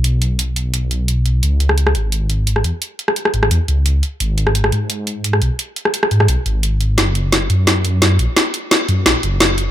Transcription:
<<
  \new Staff \with { instrumentName = "Detuned saw bass" } { \clef bass \time 4/4 \key cis \dorian \tempo 4 = 173 b,,1 | cis,4. gis,,2 e,8 | r4. gis,,8 e,8 cis,4 r8 | gis,,4. gis,2 b,,8 |
r4. gis,8 b,,8 gis,,4. | fis,,4. fis,2 ais,,8 | r4. fis,8 ais,,8 fis,,4. | }
  \new DrumStaff \with { instrumentName = "Drums" } \drummode { \time 4/4 hh8 hh8 hh8 hh8 hh8 hh8 hh8 hh8 | hh8 hh16 ss16 hh16 ss16 hh8 hh8 hh8 hh16 ss16 hh8 | hh8 hh16 ss16 hh16 ss16 hh16 ss16 hh8 hh8 hh8 hh8 | hh8 hh16 ss16 hh16 ss16 hh8 hh8 hh8 hh16 ss16 hh8 |
hh8 hh16 ss16 hh16 ss16 hh16 ss16 hh8 hh8 hh8 hh8 | <hh sn>8 hh8 <hh sn>8 hh8 <hh sn>8 hh8 <hh sn>8 hh8 | <hh sn>8 hh8 <hh sn>8 hh8 <hh sn>8 hh8 <hh sn>8 hh8 | }
>>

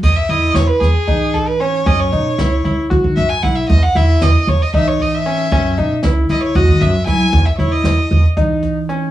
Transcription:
<<
  \new Staff \with { instrumentName = "Violin" } { \time 7/8 \key e \major \tempo 4 = 115 dis''16 e''16 dis''8 cis''16 b'16 gis'4 a'16 b'16 cis''8 | dis''16 cis''4. r8. e''16 gis''16 fis''16 e''16 | dis''16 fis''16 e''8 dis''8 cis''16 dis''16 e''16 cis''16 dis''16 e''8.~ | e''8. r8. dis''16 cis''16 dis''8 e''8 gis''8~ |
gis''16 e''16 cis''16 dis''4 r4. r16 | }
  \new Staff \with { instrumentName = "Grand piano" } { \time 7/8 \key e \major r8 e'4 r8 dis'4 cis'8 | cis'8 dis'8 e'8 e'8 fis'4 e'8 | r8 e'4 r8 dis'4 cis'8 | cis'8 dis'8 e'8 e'8 fis'4 e'8 |
r8 e'4 r8 dis'4 cis'8 | }
  \new Staff \with { instrumentName = "Upright bass" } { \clef bass \time 7/8 \key e \major e,16 r16 e,8 e,16 r16 e,16 r16 e4. | fis,8 b,16 r16 cis,8 cis,16 r16 e,16 dis16 fis,16 r16 b,,16 r16 | e,16 r16 e,8 e,16 r16 e,16 r16 e4. | fis,8 b,16 r16 cis,8 cis,16 r16 e,16 dis16 fis,16 r16 fis16 r16 |
e,16 r16 e,8 e,16 r16 e,16 r16 e4. | }
  \new DrumStaff \with { instrumentName = "Drums" } \drummode { \time 7/8 <cymc bd>8 hh8 <hh sn>8 <hh sn>8 <hh bd>8 <hh bd>8 hh8 | <hh bd>8 hh8 <hh sn>8 hh8 <hh bd>8 <hh bd>8 <hh bd>8 | <hh bd>8 <hh sn>8 <hh sn>8 hh8 <hh bd>8 <hh bd>8 hh8 | <hh bd>8 hh8 <hh sn>8 <hh sn>8 <hh bd>8 <hh bd sn>8 <hh bd sn>8 |
<hh bd>8 hh8 <hh sn>8 hh8 <hh bd>8 <hh bd>8 hh8 | }
>>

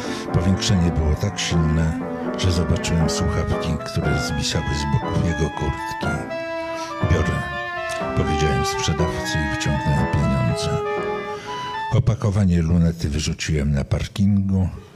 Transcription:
<<
  \new Staff \with { instrumentName = "Bandoneon" } { \time 4/4 \key e \phrygian \tempo 4 = 121 r1 | r2. d''8 e''8 | \key a \minor f''8 gis''8 gis''8 a''8 b''8 gis''4 a''8 | f''8 e''4 e''16 d''4 r16 d''8 e''8~ |
e''8 g''4 a''8 b''8 gis''4 a''8~ | a''8 e''4 e''16 d''4 r16 b''8 a''8 | }
  \new Staff \with { instrumentName = "Cello" } { \time 4/4 \key e \phrygian a8 g8 a8 b8 g16 f8 e16 f16 a8 c'16 | b8 g4 a8 gis4. r8 | \key a \minor b4 e'4 d'4 e'4 | e'2 f'2 |
g'2 dis'2 | e'4 gis'2~ gis'8 r8 | }
  \new Staff \with { instrumentName = "Grand piano" } { \clef bass \time 4/4 \key e \phrygian <d, d a c' f'>8 <a,, a, d a c' f'>2~ <a,, a, d a c' f'>8 <d, d a c' f'>8 r8 | <e, e a b a'>8 <b,, b, e a b a'>4. <e, e gis b gis'>8 r8 <b,, b, e gis b gis'>8 r8 | \key a \minor <a,, a, e a b a'>8 r4. <e, e gis b gis'>8 r4. | <a,, a, c a b e'>8 r4. <b,, b, d f b f'>8 r4. |
<c, c e g c' g'>8 r4. <b,, b, dis fis b fis'>8 r4 r32 cis,32 d,32 dis,32 | <e, e gis b gis'>8 r4. <b,, b, e gis b gis'>8 r4. | }
  \new Staff \with { instrumentName = "Double bass" } { \clef bass \time 4/4 \key e \phrygian d,8 a,,2~ a,,8 d,8 r8 | e,8 b,,4. e,8 r8 b,,8 r8 | \key a \minor a,,8 r4. e,8 r4. | a,,8 r4. b,,8 r4. |
c,8 r4. b,,8 r4 d,8 | e,8 r4. b,,8 r4. | }
>>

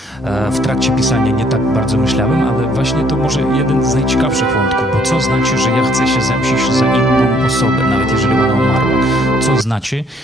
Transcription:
<<
  \new Staff \with { instrumentName = "Pipe organ" } { \time 4/4 \key c \major \tempo 4 = 50 << { r2. r8 b'8 | c''4. d''8 e''4 c''4 | } \\ { c16 e'16 c'16 g'16 g16 e'16 c'16 g'16 g16 e'16 c'16 g'16 g16 e'16 c'16 g'16 | c16 e'16 c'16 g'16 g16 e'16 c'16 g'16 c16 e'16 a16 g'16 g16 e'16 a16 g'16 | } >> }
  \new Staff \with { instrumentName = "Pipe organ" } { \clef bass \time 4/4 \key c \major c,2.~ c,8 r8 | c,2 c,2 | }
>>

